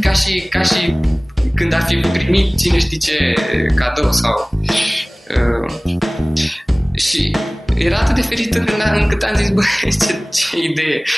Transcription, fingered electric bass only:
\new Staff \with { instrumentName = "Fingered electric bass" } { \clef bass \time 4/4 \key f \minor \tempo 4 = 90 f,,16 r8 f,16 r16 ees,8 r8 aes,,16 bes,,16 c,16 f,16 c,16 r16 e,,16 | f,,16 r8 f,16 r16 ees,8 r16 bes,,8 r16 aes,,16 r4 | f,,16 r8 f,16 r16 ees,8 r16 f,,8 r16 aes,,16 r8 bes,,16 e,,16 | f,,16 r8 f,16 r16 ees,8 r16 bes,,8 r16 aes,,16 r4 | }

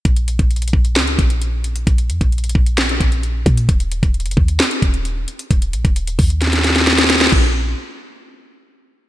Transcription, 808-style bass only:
\new Staff \with { instrumentName = "808-style bass" } { \clef bass \time 4/4 \key bes \minor \tempo 4 = 132 bes,,8. bes,,8. bes,,8 des,8 bes,,4. | bes,,8 f,16 bes,,8. bes,,4 bes,,4 bes,8 | ees,,8. ees,,8 ges,,16 ees,8 r8 ees,,4 r8 | ees,,8 bes,,16 ees,,8. ees,2~ ees,8 |
bes,,4 r2. | }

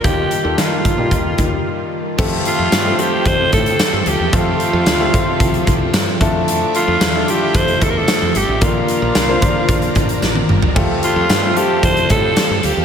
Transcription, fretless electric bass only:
\new Staff \with { instrumentName = "Fretless electric bass" } { \clef bass \time 4/4 \key f \major \tempo 4 = 112 ees,8 r16 ees,16 ees8 r16 bes,16 ees,8 ees,8 r4 | f,8 r16 f,16 g,8 r8 f,8 a,8 r16 g,16 d,16 e,16 | f,8 r16 f,16 d,8 r8 c,8 c,8 g,8 f,8~ | f,8 r16 f,16 e,8 r8 f,8 e,8 r16 f,16 g,,16 a,,16 |
bes,,8 r16 bes,,16 c,8 r8 bes,,8 a,,8 a,,8 g,,8 | f,8 r16 f,16 g,8 r8 f,8 a,8 r16 g,16 d,16 e,16 | }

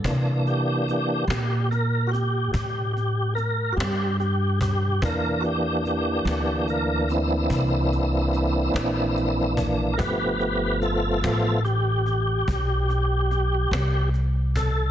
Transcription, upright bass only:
\new Staff \with { instrumentName = "Upright bass" } { \clef bass \time 12/8 \key c \major \tempo 4. = 48 c4. bes,4. a,4. g,4. | e,4. d,4. c,4. bes,,4. | g,,4. a,,4. b,,4. c,4. | }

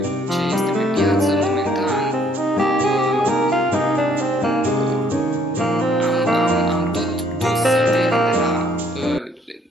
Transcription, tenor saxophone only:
\new Staff \with { instrumentName = "Tenor saxophone" } { \time 4/4 \key bes \mixolydian \tempo 4 = 130 r8 f8 g8 a8 bes8 d'8 g'8 bes'8 | aes'8 c'8 ees'8 g'8 \tuplet 3/2 { aes'8 g'8 aes'8 } bes'8 f'8 | ees'8 d'8 c'8 bes8 aes4 r4 | bes8 c'4 bes4 r4. |
bes8 c'4 bes4 r4. | }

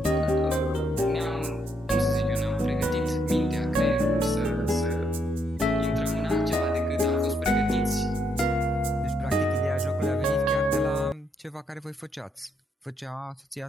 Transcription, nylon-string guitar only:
\new Staff \with { instrumentName = "Nylon-string guitar" } { \time 4/4 \key gis \phrygian \tempo 4 = 129 << { <ais cis' g'>8 <ais cis' g'>4. <ais cis' g'>2 | <fis b dis'>4 r8 <fis b dis'>4. <fis b dis'>4 | <e a d'>8 <e a d'>4. <b d' gis'>4. r8 | <cis' gis'>4. <cis' dis' gis'>4. <cis' dis' gis'>8 r8 |
<b fis' ais'>8 <b fis' ais'>4. <b eis' ais'>4. r8 | <ais dis' gis'>4. <ais dis' gis'>4. <ais dis' gis'>8 r8 | } \\ { dis2 ais,2 | gis,2 dis2 | b,2 e2 | a2 e2 |
gis2 cis2 | fis2 cis2 | } >> }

